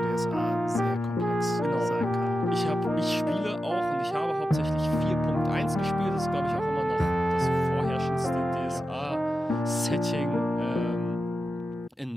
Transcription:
Already playing: grand piano A#2 F3, flugelhorn A#4
0.33 grand piano D#4, flugelhorn F4
0.75 grand piano A#2, flugelhorn G4
1.17 grand piano F3, flugelhorn G#4
1.59 grand piano D4, flugelhorn A#4
2.01 grand piano A#2, flugelhorn G4
2.43 grand piano F3, flugelhorn G4
2.84 grand piano A#3, flugelhorn D#4
3.27 grand piano D4
3.70 flugelhorn F4
4.11 flugelhorn G4
4.51 grand piano D#2, flugelhorn D#4
4.93 grand piano A#2
5.34 grand piano D#3, flugelhorn F4
5.75 grand piano G3, flugelhorn G4
6.18 flugelhorn F4
6.59 flugelhorn A4
7.00 grand piano F2
7.41 grand piano C3
7.83 grand piano A3, flugelhorn G4
8.24 grand piano C4, flugelhorn F4
9.09 flugelhorn D#4
9.50 grand piano A#2, flugelhorn D4
9.91 grand piano F3
10.34 grand piano A#3
10.76 grand piano F3

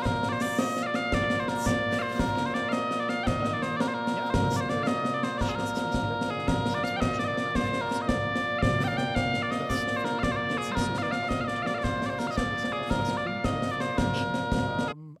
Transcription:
Already playing: bagpipes A#2 A#3
0.02 bagpipes A#4 C5, concert bass drum, snare
0.15 snare
0.23 snare
0.29 bagpipes C5 D5, snare
0.41 bagpipes D5, snare
0.59 bagpipes D#5, snare
0.77 snare
0.83 bagpipes D5 F5
0.94 bagpipes F5, snare
1.12 bagpipes D5, concert bass drum, snare
1.30 snare
1.40 bagpipes C5
1.48 bagpipes A#4, snare
1.66 bagpipes D5, concert bass drum, snare
1.93 snare
1.99 bagpipes C5 F5
2.10 bagpipes C5, snare
2.19 bagpipes A#4, concert bass drum, snare
2.28 snare
2.37 snare
2.46 bagpipes C5, snare
2.54 bagpipes D5, snare
2.69 bagpipes D#5 F5
2.73 snare
2.91 snare
3.00 bagpipes D5
3.09 bagpipes F5, snare
3.24 bagpipes D#5 G5, concert bass drum, snare
3.45 snare
3.53 bagpipes D5
3.62 bagpipes C5, snare
3.76 bagpipes D5
3.80 bagpipes A#4, snare
3.88 bagpipes C5
3.94 bagpipes A#4
4.07 snare
4.25 snare
4.30 bagpipes C5, concert bass drum, snare
4.35 bagpipes A#4
4.43 snare
4.52 snare
4.56 bagpipes C5 D5
4.61 snare
4.69 bagpipes D5, snare
4.83 bagpipes D#5 F5
4.87 snare
5.05 snare
5.14 bagpipes D5
5.23 bagpipes C5, snare
5.38 bagpipes A#4 D5, concert bass drum, snare
5.49 bagpipes G#4
5.55 bagpipes A#4, snare
5.77 snare
5.94 concert bass drum, snare
6.21 snare
6.30 bagpipes G#4
6.39 snare
6.48 bagpipes A#4, concert bass drum, snare
6.57 snare
6.66 snare
6.75 bagpipes D5, snare
6.84 bagpipes F5, snare
6.97 bagpipes D#5 G5
7.02 concert bass drum, snare
7.19 bagpipes D5, snare
7.25 bagpipes D5 D#5
7.37 bagpipes D5, snare
7.55 bagpipes C5, concert bass drum, snare
7.73 snare
7.81 bagpipes A#4
7.90 bagpipes A#4, snare
8.02 bagpipes D#5
8.08 bagpipes D5, concert bass drum, snare
8.36 snare
8.58 bagpipes D5 F5
8.63 concert bass drum, snare
8.71 snare
8.80 bagpipes G5, snare
8.88 bagpipes F5, snare
8.97 bagpipes G5, snare
9.15 bagpipes F5, concert bass drum, snare
9.34 snare
9.42 bagpipes D5
9.51 bagpipes D#5, snare
9.69 bagpipes D5, concert bass drum, snare
9.88 snare
9.97 bagpipes C5
10.05 bagpipes A#4, snare
10.19 bagpipes F5
10.23 bagpipes D5, concert bass drum, snare
10.32 bagpipes C5
10.36 bagpipes D5
10.50 snare
10.58 bagpipes G#4
10.68 snare
10.72 bagpipes A#4 C5
10.77 concert bass drum, snare
10.86 snare
10.95 bagpipes F5, snare
11.02 bagpipes D5, snare
11.11 bagpipes F5, snare
11.29 bagpipes D#5, concert bass drum, snare
11.41 bagpipes D#5 F5
11.48 bagpipes D5, snare
11.62 bagpipes D5 F5
11.66 snare
11.74 bagpipes D5 F5
11.84 bagpipes C5, concert bass drum, snare
12.02 bagpipes D5, snare
12.09 bagpipes C5
12.19 bagpipes A#4, snare
12.27 bagpipes D#5 F5
12.37 bagpipes D5, concert bass drum, snare
12.64 snare
12.72 bagpipes G#4
12.82 snare
12.90 bagpipes A#4, concert bass drum, snare
13.00 snare
13.09 snare
13.17 bagpipes D5, snare
13.27 bagpipes F5
13.38 bagpipes F5
13.44 bagpipes D#5, concert bass drum, snare
13.62 snare
13.71 bagpipes D5
13.80 bagpipes C5, snare
13.98 bagpipes A#4, concert bass drum, snare
14.16 snare
14.34 snare
14.52 concert bass drum, snare
14.79 snare
14.88 bagpipes G#4

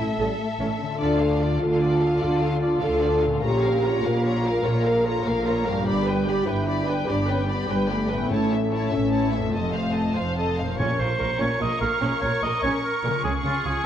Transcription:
Already playing: harp A2 A3 E4 A4, french horn section A3, violin section A4 E5
0.18 double bass section A1, cello section A2, french horn section G3, viola section A4
0.38 french horn section A3
0.59 double bass section A1, cello section A2, viola section C#4
0.79 harp D3, french horn section C#4
0.86 harp A3 F4
0.95 harp A4, violin section D5
0.99 double bass section D2, cello section D3, french horn section D4, viola section F4, violin section A4
1.18 violin section F4 F5, viola section A4
1.39 viola section F4, violin section A4 D5
1.60 double bass section D2, cello section D3, french horn section F4, violin section F4 F5, viola section A4
1.80 viola section F4, violin section D5
1.85 violin section A4
1.99 violin section F4 F5, viola section A4
2.20 double bass section D2, cello section D3, viola section F4, french horn section F4, violin section A4 D5
2.40 violin section F4 F5, viola section A4
2.60 viola section F4, violin section A4 D5
2.80 double bass section D2, cello section D3, viola section A4, french horn section A4, violin section F5
2.84 violin section F4
3.00 viola section F4, violin section A4 D5
3.21 harp A#2, violin section F4 F5, viola section A4
3.29 harp C#4
3.34 harp F4
3.38 harp A#4, violin section A#5
3.43 double bass section A#1, cello section A#2, viola section F4, french horn section G4, violin section C#5
3.62 viola section A#4, violin section A#4 F5
3.83 viola section F4, violin section C#5 A#5
4.03 double bass section A#1, cello section A#2, french horn section F4, violin section A#4 F5, viola section A#4
4.23 viola section F4, violin section C#5 A#5
4.44 viola section A#4, violin section A#4 F5
4.64 double bass section A#1, cello section A#2, viola section F4, french horn section A#4, violin section C#5 A#5
4.85 viola section A#4, violin section A#4 F5
5.04 viola section F4, french horn section A4, violin section C#5 A#5
5.25 double bass section A#1, cello section A#2, french horn section A#3, viola section A#4, violin section A#4 F5
5.46 viola section F4, violin section C#5 A#5
5.65 harp G2, french horn section G3, viola section A#4, violin section A#4 F5
5.72 harp D4
5.76 harp G4
5.81 harp B4
5.86 double bass section G1, cello section G2, viola section G4, violin section D5 B5
6.05 viola section B4, violin section B4 G5
6.27 french horn section G4, viola section G4, violin section D5 B5
6.46 double bass section G1, cello section G2, french horn section E4, viola section B4, violin section B4 G5
6.67 viola section G4, violin section D5 B5
6.87 french horn section D4, viola section B4, violin section B4 G5
7.07 double bass section G1, cello section G2, french horn section D4, viola section G4, violin section D5 B5
7.28 french horn section C#4, viola section B4, violin section B4 G5
7.47 french horn section B3, viola section G4, violin section D5 B5
7.69 double bass section G1, cello section G2, french horn section G3, violin section B4 G5, viola section B4
7.87 french horn section A3, viola section G4, violin section D5 B5
8.09 french horn section B3, violin section B4 G5, viola section B4
8.13 harp A2
8.17 harp C#4
8.22 harp E4
8.27 double bass section A1, cello section A2, french horn section C#4, harp C#5
8.31 timpani A2, viola section E4, violin section C#5 A5
8.52 viola section A4, violin section E5
8.71 french horn section A3, viola section E4, violin section C#5 A5
8.91 double bass section A1, cello section A2, french horn section C#4, viola section A4, violin section E5
9.11 viola section E4, violin section C#5 A5
9.32 french horn section A3, viola section A4, violin section E5
9.36 harp F2
9.41 harp D#4
9.46 harp F4
9.50 cello section F2, harp C5, violin section D#5 A5
9.55 double bass section F1, french horn section A3, viola section A4
9.73 viola section C5, violin section F5
9.93 violin section D#5 A5
9.97 viola section A4
10.14 double bass section F1, cello section F2, viola section C5, violin section F5
10.36 viola section A4, violin section D#5 A5
10.58 harp A#2, viola section C5, violin section F5
10.65 harp A#3
10.70 harp F4
10.74 harp A#4, violin section A#4 C#6
10.78 double bass section A#1, cello section A#2, timpani A#2, viola section C#4, cor anglais C#5
10.99 double bass section A#1, cello section A#2, viola section F4, cor anglais C5
11.20 double bass section A#1, cello section A#2, viola section A#4
11.40 double bass section A#1, cello section A#2, viola section C#4, cor anglais C#5
11.60 double bass section A#1, cello section A#2, viola section F4, cor anglais D#5
11.81 double bass section A#1, cello section A#2, viola section A#4, cor anglais F5
12.01 double bass section A#1, cello section A#2, viola section C#4
12.21 double bass section A#1, cello section A#2, viola section F4, cor anglais C#5
12.42 double bass section A#1, cello section A#2, viola section A#4, cor anglais D#5
12.63 double bass section A#1, cello section A#2, viola section C#4, cor anglais C#5
12.83 cor anglais A#4
13.03 double bass section A#1, cello section A#2, harp C#3, viola section A#4
13.10 harp F3
13.15 harp F4
13.19 harp G#4
13.24 double bass section C#2, cello section C#3, viola section G#3, violin section G#4, cor anglais G#4
13.44 double bass section C#2, cello section C#3, viola section C#4, cor anglais F4
13.64 double bass section C#2, cello section C#3, viola section F4, cor anglais G#4

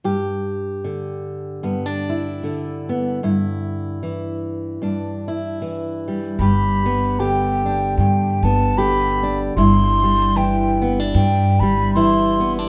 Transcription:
0.04 steel-string acoustic guitar G2 G4
0.84 steel-string acoustic guitar D3
1.63 steel-string acoustic guitar G2 B3
1.86 steel-string acoustic guitar D4
2.09 steel-string acoustic guitar E4
2.44 steel-string acoustic guitar D3
2.89 steel-string acoustic guitar B3
3.23 steel-string acoustic guitar G2 E4
4.03 steel-string acoustic guitar E3
4.82 steel-string acoustic guitar G2 D4
5.28 steel-string acoustic guitar E4
5.62 steel-string acoustic guitar E3
6.08 steel-string acoustic guitar G3
6.39 upright bass G1, steel-string acoustic guitar G2 G4, flute B5
6.86 steel-string acoustic guitar B3
7.19 steel-string acoustic guitar D3 G4, flute G5
7.66 steel-string acoustic guitar D4
7.98 upright bass G2, steel-string acoustic guitar G2, flute G5
8.43 upright bass G1, steel-string acoustic guitar B3, flute A5
8.78 steel-string acoustic guitar D3 G4, flute B5
9.23 steel-string acoustic guitar D4
9.57 upright bass G1, steel-string acoustic guitar G2 E4, flute C6
10.03 steel-string acoustic guitar G3
10.36 steel-string acoustic guitar E3 E4, flute G5
10.82 steel-string acoustic guitar B3
11.00 steel-string acoustic guitar D4
11.14 upright bass G2, steel-string acoustic guitar G2, flute G5
11.60 upright bass G1, steel-string acoustic guitar G3, flute B5
11.94 steel-string acoustic guitar E3 E4, flute C6
12.40 steel-string acoustic guitar B3
12.59 steel-string acoustic guitar D4

